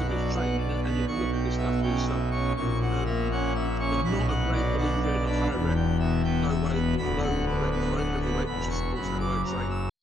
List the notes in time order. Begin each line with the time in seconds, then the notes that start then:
Already playing: B1 B2
0.08 F#3 D5
0.34 B3 F#5
0.58 D5
0.84 B3 B5
1.08 B1 B2 C#6
1.33 G5
1.58 B3 E5
1.83 C#4 G5
2.07 E5
2.31 C#4 C#6
2.57 A#1 A#2 C#6
2.82 F#5
3.06 A#3 E5
3.31 C#4 F#5
3.55 E5
3.80 C#4 C#6
4.04 B1 B2 B5
4.29 F#5
4.54 F#3 D5
4.78 D4 F#5
5.02 D5
5.26 D4 B5
5.52 E1 E2 B5
5.76 G5
6.00 B2 E5
6.24 B3 G5
6.49 E5
6.73 B3 B5
6.98 D1 D2 B5
7.22 F#5
7.47 D3 B4
7.71 B3 B5
7.97 F#5
8.21 B3 B5
8.46 E1 E2 B5
8.70 C#6
8.95 F#1 F#2 B5
9.20 D6
9.45 F#1 F#2 A#5
9.70 E6